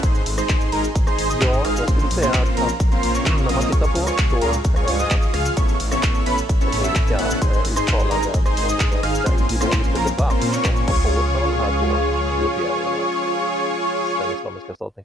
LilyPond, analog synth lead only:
\new Staff \with { instrumentName = "Analog synth lead" } { \time 4/4 \key des \major \tempo 4 = 130 c'''8 r16 c'''8. bes''16 r8 c'''8 ees'''8. f'''8 | c'''8 r16 c'''8. bes''16 r8 c'''8 des'''8. ees'''8 | des'''8 r16 des'''8. bes''16 r8 des'''8 ees'''8. f'''8 | cis'''8 r16 cis'''8. b''16 r8 cis'''8 e'''8. ges'''8 |
c'''8 r16 c'''8. bes''16 r8 c'''8 ees'''8. f'''8 | c'''8 r16 c'''8. bes''16 r8 c'''8 des'''8. des'''8~ | des'''1~ | des'''1 | }